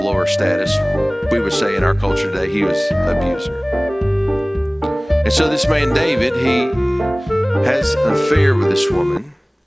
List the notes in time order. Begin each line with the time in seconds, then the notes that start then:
0.02 D#5
0.12 G2 D5
0.38 C4 D#4 A#4 D5
0.66 G1 D#5
0.83 D5
0.94 A#3 D4 G4 C5
1.10 A#4
1.22 D2 D5
1.38 A#4
1.51 A#3 D4 G4
1.55 A4
1.79 G1 G4
2.07 A#3 D4 G4 A#4
2.35 D2 G4
2.61 A#3 D4 G4
2.68 D5
2.91 F1 D#5
3.08 D5
3.16 A3 C4 F4
3.20 C5
3.34 A#4
3.45 C2
3.63 D5
3.72 A3 C4 F4
3.89 G4
4.01 G1
4.27 A#3 D4 G4
4.55 D2
4.81 A#3 D4 A4
5.09 D2 D5
5.24 C5
5.36 A3 D4 F4 A#4
5.50 C5
5.63 A1 D5
5.80 A4
5.90 A3 D4 G4 A#4
6.03 C5
6.17 F2
6.31 A#4
6.45 A3 C4 F4 A4
6.60 G4
6.73 C2 F4
6.99 A3 C4 F4
7.27 G2 A4
7.44 C5
7.50 A#3 A#4
7.54 D4 G4 C5
7.71 D5
7.81 D2 A#4
7.96 C5
8.09 A#3 D4 G4 A4
8.35 G2 G4
8.52 F4
8.62 A#3 D4 G4
8.90 D2 F4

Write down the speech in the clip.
lower status, we would say in our culture today, he was abuser. And so this man, David, he has an affair with this woman,